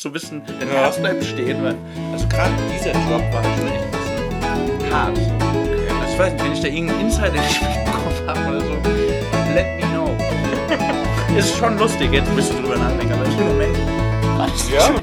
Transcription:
0.23 A2
0.47 E3 A3 C#4 E4 A4
0.61 C5
0.72 E2
0.85 C#5
0.96 E3 A3 C#4 E4
1.09 C#4 E4
1.21 A2 A4
1.46 E3 A3 C#4 E4
1.71 E2
1.95 E3 A3 C#4 E4
2.20 A1 A2
2.33 C#5 E5
2.44 E3 A3 C#4 E4 A4 C#5 D5 A5
2.57 G#4 C5
2.69 E1 E2 A4 C#5
2.82 C#5 E5
2.92 E3 A3 C#4 E4 C#5 E5 G#5 A5
3.06 D5 F#5
3.19 A1 A2 C#5 E5
3.32 B4 D5
3.43 E3 A3 C#4 E4 A4 C#5 A5
3.56 C#4 E4 G#4 B4
3.68 E1 G#2 A4 C#5
3.81 C#4 E4
3.92 F#2 A3 C#4 E4 A4 C#5 A5
4.05 A4 C#5
4.17 E1 E2 G#4 B4
4.30 F#4 A4
4.41 E3 G#3 B3 E4 G#4 B4 G#5
4.54 B3 D4 E4 F#4
4.66 B1 F#2 E4 G#4
4.80 F#4 A4
4.90 G#2 B3 E4 F#4 B4 G#5
5.04 C#4 F4
5.15 A1 A2 C#4 E4
5.29 B3 D4
5.39 E3 A3 C#4 E4 F#4 C#5 A5
5.53 C#4 E4 G#4
5.64 E1 E2 E4 A4
5.77 G#4 B4
5.89 E3 A3 C#4 E4 A4 C#5 A5
6.02 A4 C#5
6.13 A1 A2
6.38 E3 A3 C#4 E4 C#5 A5
6.63 E1 E2
6.87 E3 A3 C#4 E4 C#5 A5
7.12 D2 D3 F#4 A4
7.24 B4 D5
7.36 D3 A3 D4 F#4 D5 F#5 A5
7.50 D4 F#4 F#5 A5
7.61 C#2 A2 D5 F#5
7.75 C#5 E5
7.85 D2 D3 A3 D4 F#4 A4 D5 A5
7.98 D4 F#4 G#4 B4
8.10 E2
8.34 E3 G#3 B3 E4 B4 G#5
8.59 B1 B2 G#4 B4
8.72 C#4 E4
8.84 E3 G#3 B3 E4 G#4 B4 G#5
8.96 B3 E4 G#4 B4
9.08 A1 A2 A4 C#5
9.21 B4 D5
9.32 E3 A3 C#4 E4 C#5 E5 A5
9.46 C#5 E5
9.57 E2
9.81 E3 A3 C#4 E4 C#5 A5
9.94 C#4 E4
10.06 A1 A2 E4
10.19 C#5 E5
10.30 E3 A3 C#4 E4 A4 D5
10.43 A3 C#4 E4 G#4 C5
10.55 E1 E2 E3 A4 C#5
10.68 E4 C#5 E5
10.79 E3 A3 C#4 E4 A4 E5 G#5
10.93 E4 D5 F#5
11.04 A1 A2 A3 C#5 E5
11.17 A4 B4 D5
11.28 E3 A3 C#4 E4 A4 C#5
11.41 C#4 E4 G#4 A4 B4
11.53 E1 E2 C#4 A4 C#5
11.66 C#4 E4
11.77 E3 A3 C#4 E4 A4
11.90 C#4 E4 A4 C#5
12.02 E1 E2 B3 G#4 B4
12.15 E4 F#4 A4
12.26 D2 E3 G#3 B3 E4 G#4
12.39 B3 D4 E4 F#4
12.51 C#2 B2 E4 G#4
12.64 E4 F#4 A4
12.75 B1 E3 G#3 B3 E4 F#4
12.88 B3 C#4 E4 F4
13.00 A1 A2 C#4 E4
13.13 A3 B3 D4
13.25 E3 A3 C#4 E4 F#4 A4
13.38 A3 E4 G#4
13.49 E1 E2 E3 E4 A4
13.62 E4 G#4 B4
13.73 E3 A3 C#4 E4 A4 C#5
13.86 E4 A4 C#5
13.98 A1 A2 A3
14.12 E4
14.22 E3 A3 C#4 E4 C#5 A5
14.35 C#4 E4
14.47 E1 B2 E3
14.60 C#4
14.71 C#3 A3 E4 C#5 A5
14.85 A4
14.96 D2 F#4

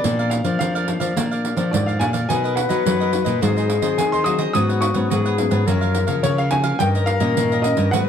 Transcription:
Already playing: D5
0.04 A#2 F3 A#3 D4 A#4 D5 F5, pandeiro
0.19 A#4 D5 F5, pandeiro
0.30 F5, muted cavaquinho stroke, pandeiro
0.44 F3 A#3 D4 A#4 D5 F5, pandeiro
0.59 F2 F3 D4 A#4 D5 F5, pandeiro
0.75 A#4 D5 F5, pandeiro
0.87 F3 A#3 D4, muted cavaquinho stroke, pandeiro
1.00 F3 A#4 D5 F5, pandeiro
1.17 A#2 F3 A#3 D4 A#4 D5 F5, pandeiro
1.31 A#4 D5 F5, pandeiro
1.45 pandeiro
1.57 F3 A#3 D4 A#4 D5 F5, pandeiro
1.71 F2 G#2 D5, pandeiro
1.86 A#4 D5 F5, pandeiro
1.99 A#2 F3 A#3 D4 A#4 D5 F5 G#5, pandeiro
2.13 A#4 D5 F5, pandeiro
2.29 B2 F#3 A#3 D#4 A#4 B4 D#5 G#5, pandeiro
2.44 A#4 B4 D#5, pandeiro
2.55 F#5, muted cavaquinho stroke, pandeiro
2.69 F#3 D#4 A#4 B4 D#5, pandeiro
2.85 F#2 F#3 D#4 A#4 B4 D#5, pandeiro
3.00 A#4 B4 D#5, pandeiro
3.12 F#3 A#3 D#4, muted cavaquinho stroke, pandeiro
3.25 A#2 A#4 B4 D#5, pandeiro
3.41 G#2 F#3 C4 D#4 F#4 G#4 C5 D#5, pandeiro
3.57 G#4 C5 D#5, pandeiro
3.70 pandeiro
3.82 D#3 F#3 C4 D#4 G#4 C5 D#5, pandeiro
3.98 D#3 G#5, pandeiro
4.12 G#4 C5 D#5 C6, pandeiro
4.24 F#3 C4 D#4 F#4 G#4 C5 D#5 D#6, pandeiro
4.39 G#4 C5 D#5, pandeiro
4.53 G#2 F#3 B3 C#4 F#4 B4 C#5 F#5 D#6, pandeiro
4.69 B4 C#5 F#5, pandeiro
4.81 C#6, muted cavaquinho stroke, pandeiro
4.94 G#2 F#3 B3 C#4 B4 C#5 F#5, pandeiro
5.10 G#2 F#4 G#4 B4 C#5 F#5, pandeiro
5.26 B4 C#5 F#5, pandeiro
5.38 F#3 B3 C#4, muted cavaquinho stroke, pandeiro
5.51 G#2 B4 C#5 F#5, pandeiro
5.67 F#2 F3 A#3 C#4 F#4 A#4 C#5 F5, pandeiro
5.81 A#4 C#5 F5, pandeiro
5.95 pandeiro
6.07 C#3 F3 A#3 C#4 A#4 C#5 F5, pandeiro
6.23 C#3 C#5, pandeiro
6.38 A#4 C#5 F5, pandeiro
6.51 F3 A#3 C#4 F#4 A#4 C#5 F5 G#5, pandeiro
6.64 A#4 C#5 F5, pandeiro
6.79 G2 D#3 A#3 C#4 D#4 G4 A#4 C#5 D#5 G5, pandeiro
6.95 G4 C#5 D#5, pandeiro
7.06 F5, muted cavaquinho stroke, pandeiro
7.20 A#2 D#3 A#3 C#4 G4 C#5 D#5, pandeiro
7.37 G2 A#2 D#4 G4 C#5 D#5, pandeiro
7.52 G4 C#5 D#5, pandeiro
7.62 D#3 A#3 C#4 D#5, muted cavaquinho stroke, pandeiro
7.77 G2 G4 C#5 D#5, pandeiro
7.91 G#2 F#3 B3 D#4 F#4 G#4 B4 D#5 F#5, pandeiro

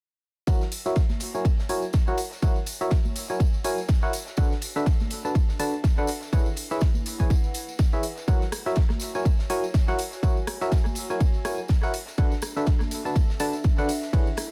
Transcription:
0.47 F#3 E4 F#4 A#4 C#5 F#5, kick, ride, tambourine
0.61 snare, tambourine
0.72 open hi-hat, ride, tambourine
0.85 F#3 E4 F#4 A#4 C#5 E5, snare, tambourine
0.96 kick, snare, ride, tambourine
1.10 snare, tambourine, high conga
1.20 snare, open hi-hat, ride, tambourine
1.35 F#3 E4 F#4 A#4 C#5 G#5, tambourine
1.45 G#5, kick, ride, tambourine
1.59 snare, tambourine
1.69 F#3 E4 F#4 A#4 C#5 G#5, open hi-hat, ride, tambourine
1.82 tambourine
1.93 kick, snare, ride, tambourine
2.08 F#3 E4 F#4 A#4 C#5 F#5, tambourine
2.17 open hi-hat, ride, tambourine
2.33 snare, tambourine
2.42 F#3 E4 F#4 A#4 C#5 F#5, kick, ride, tambourine
2.56 tambourine
2.66 open hi-hat, ride, tambourine
2.81 F#3 E4 F#4 A#4 C#5 E5, ride, tambourine
2.91 kick, snare, ride, tambourine
3.05 tambourine, high conga
3.16 open hi-hat, ride, tambourine
3.30 F#3 E4 F#4 A#4 C#5 G#5, tambourine
3.40 kick, ride, tambourine
3.54 tambourine
3.64 F#3 E4 F#4 A#4 C#5 G#5, open hi-hat, ride, tambourine
3.78 tambourine
3.88 kick, snare, ride, tambourine
4.02 E4 F#4 A#4 C#5 F#5, snare, tambourine
4.13 D4, open hi-hat, ride, tambourine
4.27 snare, tambourine
4.37 D3 D4 F#4 A4 B4 F#5, kick, ride, tambourine
4.45 A4
4.52 snare, tambourine
4.62 open hi-hat, ride, tambourine
4.75 D3 D4 F#4 A4 B4 E5, snare, tambourine
4.86 kick, snare, ride, tambourine
5.00 snare, tambourine, high conga
5.05 E5
5.10 snare, open hi-hat, ride, tambourine
5.25 D3 D4 F#4 A4 B4 A5, tambourine
5.35 kick, ride, tambourine
5.49 snare, tambourine
5.59 D3 D4 F#4 A4 B4 A5, open hi-hat, ride, tambourine
5.74 tambourine
5.84 kick, snare, ride, tambourine
5.98 D3 D4 F#4 A4 B4 F#5, tambourine
6.07 open hi-hat, ride, tambourine
6.22 snare, tambourine
6.33 E3 E4 G#4 B4 C#5 F#5, kick, ride, tambourine
6.46 tambourine
6.56 F#5, open hi-hat, ride, tambourine
6.70 E3 E4 G#4 B4 C#5 E5, ride, tambourine
6.81 kick, snare, ride, tambourine
6.94 tambourine, high conga
7.06 open hi-hat, ride, tambourine
7.20 E3 E4 G#4 B4 C#5 G#5, kick, tambourine
7.30 kick, ride, tambourine
7.44 tambourine
7.54 open hi-hat, ride, tambourine
7.69 tambourine
7.79 kick, snare, ride, tambourine
7.93 E3 E4 G#4 B4 C#5 E5, snare, tambourine
8.03 open hi-hat, ride, tambourine
8.18 snare, tambourine
8.28 F#3 E4 F#4 A#4 C#5 F#5, kick, ride, tambourine
8.42 snare, tambourine
8.52 cross-stick, open hi-hat, ride, tambourine
8.62 C#5
8.66 F#3 E4 F#4 A#4 C#5 E5, snare, tambourine
8.76 kick, snare, ride, tambourine
8.90 snare, tambourine, high conga
9.00 snare, open hi-hat, ride, tambourine
9.09 G#5
9.15 F#3 E4 F#4 A#4 C#5 G#5, tambourine
9.25 kick, ride, tambourine
9.39 snare, tambourine
9.50 F#3 E4 F#4 A#4 C#5 G#5, open hi-hat, ride, tambourine
9.64 tambourine
9.74 kick, snare, ride, tambourine
9.88 F#3 E4 F#4 A#4 C#5 F#5, tambourine
9.99 open hi-hat, ride, tambourine
10.13 snare, tambourine
10.23 F#3 E4 F#4 A#4 C#5 F#5, kick, ride, tambourine
10.37 tambourine
10.47 cross-stick, open hi-hat, ride, tambourine
10.61 F#3 E4 F#4 A#4 C#5 E5, ride, tambourine
10.72 kick, snare, ride, tambourine
10.86 tambourine, high conga
10.95 open hi-hat, ride, tambourine
11.10 F#3 E4 F#4 A#4 C#5 G#5, tambourine
11.20 kick, ride, tambourine
11.34 tambourine
11.45 F#3 E4 F#4 A#4 C#5 G#5, cross-stick, open hi-hat, ride, tambourine
11.58 tambourine
11.68 kick, snare, ride, tambourine
11.83 E4 F#4 A#4 C#5 F#5, snare, tambourine
11.94 D4, open hi-hat, ride, tambourine
12.08 snare, tambourine
12.18 D3 D4 F#4 A4 B4 F#5, kick, ride, tambourine
12.27 A4 E5
12.32 snare, tambourine
12.42 cross-stick, open hi-hat, ride, tambourine
12.56 D3 D4 F#4 A4 B4 E5, snare, tambourine
12.66 kick, snare, ride, tambourine
12.81 snare, tambourine, high conga
12.91 snare, open hi-hat, ride, tambourine
13.05 D3 D4 F#4 A4 B4 A5, tambourine
13.16 kick, ride, tambourine
13.30 snare, tambourine
13.40 D3 D4 F#4 A4 B4 A5, snare, open hi-hat, ride, tambourine
13.53 snare, tambourine
13.64 kick, snare, ride, tambourine
13.78 D3 D4 F#4 A4 B4 F#5, tambourine
13.89 open hi-hat, ride, tambourine
14.03 snare, tambourine
14.13 E3 E4 G#4 B4 C#5 F#5, kick, ride, tambourine
14.27 tambourine
14.37 cross-stick, open hi-hat, ride, tambourine
14.49 B4

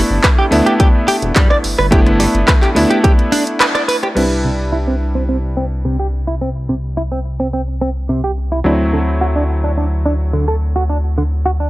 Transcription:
Already playing: A3 B3 D4 E4
0.10 G1
0.24 B4, kick, clap, closed hi-hat
0.39 G4
0.51 D2 A3 B3 D4 E4, open hi-hat
0.66 G4, closed hi-hat
0.80 G4, kick, closed hi-hat
1.08 G4, open hi-hat
1.22 E1, closed hi-hat
1.36 G2 G3, kick, clap, closed hi-hat
1.50 D5, cross-stick
1.64 G1, open hi-hat
1.78 G1 B4, cross-stick
1.91 A3 B3 D4 E4 G4, kick, closed hi-hat
2.06 cross-stick, closed hi-hat
2.20 G3, open hi-hat
2.35 G1, closed hi-hat
2.48 B4, kick, clap, closed hi-hat
2.62 G4, clap, closed hi-hat
2.75 D2 A3 B3 D4 E4, open hi-hat
2.90 G4, closed hi-hat
3.04 G4, kick, closed hi-hat
3.19 closed hi-hat
3.32 D4, open hi-hat
3.47 closed hi-hat
3.60 B4, clap, closed hi-hat
3.75 D5, cross-stick, closed hi-hat
3.88 B4, open hi-hat
4.03 G4, cross-stick, closed hi-hat
4.15 C2 G3 C4 D4 E4 B4, crash
4.44 C3
4.72 E4
4.87 C4
5.15 C4
5.29 C4
5.57 C4
5.85 C3
5.99 G4
6.27 E4
6.41 C4
6.69 C3
6.97 E4
7.12 C4
7.40 C4
7.53 C4
7.81 C4
8.09 C3
8.24 G4
8.52 E4
8.64 D2 F#3 A3 C4 D4 E4
8.93 D3
9.21 F#4
9.36 D4
9.64 D4
9.78 D4
10.06 D4
10.33 D3
10.48 A4
10.76 F#4
10.90 D4
11.18 D3
11.46 F#4
11.60 D4

